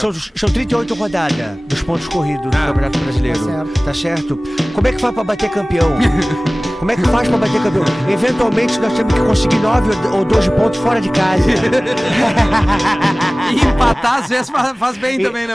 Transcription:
0.46 2.51 D4 medium
0.46 13.65 F#4 medium
0.46 kick medium
0.46 closed hi-hat medium
0.71 snare soft
0.88 open hi-hat medium
1.29 snare loud
1.29 closed hi-hat medium
1.70 snare soft
1.70 closed hi-hat medium
1.95 snare soft
2.11 4.47 G4 medium
2.11 closed hi-hat medium
2.51 3.34 D4 medium
2.51 kick medium
2.51 closed hi-hat medium
2.76 kick medium
2.93 4.98 B4 medium
2.93 snare loud
2.93 closed hi-hat medium
3.17 kick medium
3.34 3.75 D4 medium
3.34 closed hi-hat medium
3.75 5.80 D4 medium
3.75 kick medium
3.75 closed hi-hat medium
4.17 closed hi-hat medium
4.58 snare loud
4.58 closed hi-hat medium
4.81 kick medium
4.99 closed hi-hat medium
5.39 7.75 G4 medium
5.39 closed hi-hat medium
5.80 6.62 D4 medium
5.80 kick medium
5.80 closed hi-hat medium
6.04 kick medium
6.22 8.27 B4 medium
6.22 closed hi-hat medium
6.47 snare medium
6.62 7.03 D4 medium
6.62 snare soft
6.62 closed hi-hat medium
7.03 9.05 B2 medium
7.03 9.06 B3 medium
7.03 9.09 D4 medium
7.03 9.07 A4 medium
7.03 kick loud
7.03 closed hi-hat medium
7.08 9.07 D5 medium
7.29 snare medium
7.45 open hi-hat medium
7.86 snare loud
7.86 closed hi-hat medium
8.27 snare soft
8.27 closed hi-hat medium
8.52 snare soft
8.68 10.87 A4 medium
8.68 closed hi-hat medium
9.09 10.29 B2 medium
9.09 10.29 B3 medium
9.09 9.91 D4 loud
9.09 10.30 A4 medium
9.09 10.31 B4 medium
9.09 kick medium
9.09 closed hi-hat medium
9.33 kick medium
9.51 11.55 B4 medium
9.51 snare loud
9.51 closed hi-hat medium
9.74 kick medium
9.91 10.32 D4 medium
9.91 closed hi-hat medium
10.32 12.34 B2 medium
10.32 12.35 B3 medium
10.32 12.37 D4 medium
10.32 12.36 A4 medium
10.32 kick loud
10.32 closed hi-hat medium
10.37 12.36 D5 medium
10.75 closed hi-hat medium
11.15 snare loud
11.15 closed hi-hat medium
11.38 kick medium
11.56 closed hi-hat medium
11.97 13.94 A4 medium
11.97 closed hi-hat medium
12.38 13.20 D4 medium
12.38 kick medium
12.38 closed hi-hat medium
12.62 kick medium
12.79 13.94 B4 medium
12.79 closed hi-hat medium
13.04 snare loud
13.20 13.94 D4 medium
13.20 snare soft
13.20 closed hi-hat medium
13.61 13.94 E1 medium
13.61 13.94 E3 medium
13.61 13.94 B3 medium
13.61 13.94 G4 medium
13.61 kick loud
13.61 closed hi-hat medium
13.65 13.94 D5 medium
13.87 snare medium

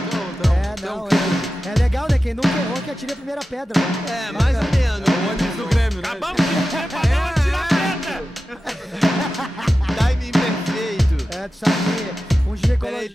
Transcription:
0.11 snare soft
0.11 closed hi-hat medium
0.44 kick loud
0.44 closed hi-hat medium
0.64 closed hi-hat soft
0.77 closed hi-hat medium
1.10 snare loud
1.10 open hi-hat medium
1.32 snare soft
1.44 closed hi-hat medium
1.63 closed hi-hat soft
1.76 kick loud
1.76 closed hi-hat medium
2.09 kick medium
2.09 closed hi-hat medium
2.43 snare loud
2.43 closed hi-hat medium
2.76 closed hi-hat medium
3.09 closed hi-hat medium
3.41 closed hi-hat medium
3.74 snare loud
3.74 closed hi-hat medium
3.94 closed hi-hat soft
4.07 closed hi-hat medium
4.40 kick loud
4.40 closed hi-hat medium
4.62 snare soft
4.73 kick medium
4.73 closed hi-hat medium
5.06 snare loud
5.06 closed hi-hat medium
5.39 snare soft
5.39 closed hi-hat medium
5.71 kick loud
5.71 closed hi-hat medium
5.91 closed hi-hat soft
6.05 closed hi-hat medium
6.37 snare loud
6.37 open hi-hat medium
6.59 snare medium
6.70 closed hi-hat medium
6.90 closed hi-hat soft
7.03 kick loud
7.03 closed hi-hat medium
7.36 kick medium
7.36 closed hi-hat medium
7.70 snare loud
7.70 closed hi-hat medium
8.03 closed hi-hat medium
8.36 closed hi-hat medium
8.69 closed hi-hat medium
9.01 snare loud
9.01 closed hi-hat medium
9.21 closed hi-hat soft
9.34 closed hi-hat medium
9.68 kick loud
9.68 closed hi-hat medium
9.89 snare soft
10.00 kick medium
10.00 closed hi-hat medium
10.33 snare loud
10.33 closed hi-hat medium
10.66 snare soft
10.66 closed hi-hat medium
10.99 kick loud
10.99 closed hi-hat medium
11.19 closed hi-hat soft
11.32 closed hi-hat medium
11.65 snare loud
11.65 open hi-hat medium
11.86 snare medium
11.98 closed hi-hat medium
12.17 closed hi-hat soft
12.30 kick loud
12.30 closed hi-hat medium
12.63 kick medium
12.63 closed hi-hat medium

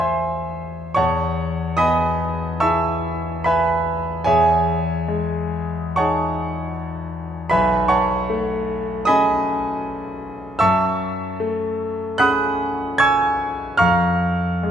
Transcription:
0.00 0.94 E2 soft
0.00 0.93 C5 soft
0.00 1.00 E5 soft
0.00 0.95 F#5 soft
0.00 0.93 G#5 soft
0.00 0.96 C6 medium
0.94 4.21 E2 soft
0.94 1.74 C#5 medium
0.94 1.75 F#5 medium
0.94 1.75 A5 medium
0.94 1.77 C#6 medium
1.77 3.12 B3 soft
1.77 2.57 D#5 medium
1.77 2.57 G#5 medium
1.77 2.57 B5 medium
1.77 2.60 D#6 medium
2.60 4.22 E4 soft
2.60 4.21 G#4 soft
2.60 3.41 E5 medium
2.60 3.41 A5 medium
2.60 3.41 C#6 medium
2.60 3.45 E6 medium
3.44 4.22 B4 medium
3.44 4.21 E5 medium
3.44 4.21 G#5 medium
3.44 4.25 B5 medium
4.24 7.48 E2 soft
4.24 5.94 G#4 medium
4.24 5.94 C#5 medium
4.24 5.94 E5 medium
4.24 5.97 G#5 medium
5.08 6.45 G#3 soft
5.96 7.48 D#4 soft
5.96 7.48 G#4 soft
5.96 6.72 C#5 medium
5.96 6.71 F#5 medium
5.96 6.71 A5 medium
5.96 6.75 C#6 medium
7.50 10.57 B1 medium
7.50 7.87 B4 medium
7.50 7.87 E5 medium
7.50 7.87 G#5 medium
7.50 7.89 B5 medium
7.88 9.04 C#5 medium
7.88 9.03 F#5 medium
7.88 9.04 A5 medium
7.88 9.07 C#6 medium
8.30 9.54 A3 soft
9.05 10.57 C#4 soft
9.05 10.57 G#4 soft
9.05 10.56 D#5 medium
9.05 10.56 G#5 medium
9.05 10.56 B5 medium
9.05 10.59 D#6 medium
10.59 13.75 F#2 medium
10.59 12.15 E5 medium
10.59 12.15 A5 medium
10.59 12.15 C#6 medium
10.59 12.19 E6 loud
11.40 12.68 A3 medium
12.18 13.75 C#4 soft
12.18 13.75 G#4 soft
12.18 12.96 F#5 medium
12.18 12.95 B5 medium
12.18 12.96 D#6 medium
12.18 12.99 F#6 loud
12.98 13.75 G#5 medium
12.98 13.75 C#6 medium
12.98 13.75 E6 medium
12.98 13.78 G#6 loud
13.77 14.71 F2 medium
13.77 14.71 F5 medium
13.77 14.71 A#5 medium
13.77 14.71 C#6 medium
13.77 14.71 F6 loud
14.63 14.71 G#3 soft

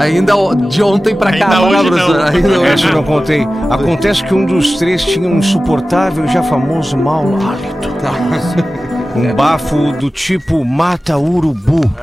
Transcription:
0.00 1.43 D3 medium
0.00 1.43 G3 medium
0.00 1.43 B3 medium
0.00 1.43 F4 medium
0.00 tambourine soft
0.15 0.23 D4 medium
0.15 tambourine soft
0.27 tambourine medium
0.39 tambourine soft
0.51 0.62 B3 loud
0.51 tambourine soft
0.63 tambourine soft
0.75 0.84 G4 medium
0.75 tambourine medium
0.87 0.92 G3 medium
0.87 tambourine soft
0.99 tambourine soft
1.11 1.20 B3 loud
1.11 tambourine soft
1.23 1.34 G3 medium
1.23 tambourine medium
1.36 tambourine soft
1.46 5.27 C3 medium
1.46 5.27 A3 medium
1.46 1.70 A3 loud
1.46 3.37 B3 medium
1.46 5.27 E4 medium
1.46 tambourine soft
1.60 tambourine soft
1.71 1.80 D4 medium
1.71 tambourine medium
1.83 1.88 C4 medium
1.83 tambourine soft
1.95 tambourine soft
2.07 2.16 E4 medium
2.07 tambourine soft
2.19 tambourine medium
2.31 tambourine soft
2.43 2.66 C4 loud
2.43 tambourine soft
2.55 tambourine soft
2.67 2.76 D4 medium
2.67 tambourine medium
2.79 tambourine soft
2.91 tambourine soft
3.03 tambourine soft
3.15 3.20 G4 medium
3.15 tambourine medium
3.27 tambourine soft
3.39 3.62 A3 loud
3.39 5.29 C4 medium
3.39 tambourine soft
3.51 tambourine soft
3.63 3.72 D4 medium
3.63 tambourine medium
3.75 3.80 C4 medium
3.75 tambourine soft
3.87 tambourine soft
3.99 4.08 E4 medium
3.99 tambourine soft
4.11 tambourine medium
4.23 tambourine soft
4.35 4.58 C4 loud
4.35 tambourine soft
4.47 tambourine soft
4.59 4.68 D4 medium
4.59 tambourine medium
4.71 tambourine soft
4.83 tambourine soft
4.95 tambourine soft
5.07 5.12 G4 medium
5.07 tambourine medium
5.19 tambourine soft
5.31 9.11 D3 medium
5.31 5.54 G3 loud
5.31 9.11 G3 medium
5.31 10.00 B3 medium
5.31 7.21 F4 medium
5.31 tambourine soft
5.43 tambourine soft
5.55 5.64 B3 medium
5.55 tambourine medium
5.67 5.72 B3 medium
5.67 tambourine soft
5.79 tambourine soft
5.91 6.00 D4 medium
5.91 tambourine soft
6.03 tambourine medium
6.15 tambourine soft
6.27 6.50 B3 loud
6.27 tambourine soft
6.39 tambourine soft
6.51 6.60 B3 medium
6.51 tambourine medium
6.63 tambourine soft
6.75 tambourine soft
6.87 tambourine soft
6.99 7.04 F4 medium
6.99 tambourine medium
7.11 tambourine soft
7.23 7.46 G3 loud
7.23 9.13 E4 medium
7.23 tambourine soft
7.35 tambourine soft
7.47 7.56 B3 medium
7.47 tambourine medium
7.59 7.64 B3 medium
7.59 tambourine soft
7.71 tambourine soft
7.83 7.91 D4 medium
7.83 tambourine soft
7.95 tambourine medium
8.07 tambourine soft
8.19 8.30 B3 loud
8.19 tambourine soft
8.31 tambourine soft
8.43 8.52 F3 medium
8.43 tambourine medium
8.55 8.60 F3 medium
8.55 tambourine soft
8.67 tambourine soft
8.79 tambourine soft
8.91 9.00 B3 medium
8.91 tambourine medium
9.03 tambourine soft
9.15 10.00 C3 medium
9.15 10.00 A3 medium
9.15 9.38 A3 loud
9.15 10.00 E4 medium
9.15 tambourine soft
9.27 tambourine soft
9.39 9.48 D4 medium
9.39 tambourine medium
9.51 9.56 C4 medium
9.51 tambourine soft
9.63 tambourine soft
9.75 9.84 E4 medium
9.75 tambourine soft
9.87 tambourine medium

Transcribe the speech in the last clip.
Ainda o- de ontem pra cá, Ainda hoje professor. não. Ainda hoje Essa eu não contei. Acontece que um dos três tinha um insuportável e já famoso mau hálito. Tá. Um bafo do tipo mata urubu,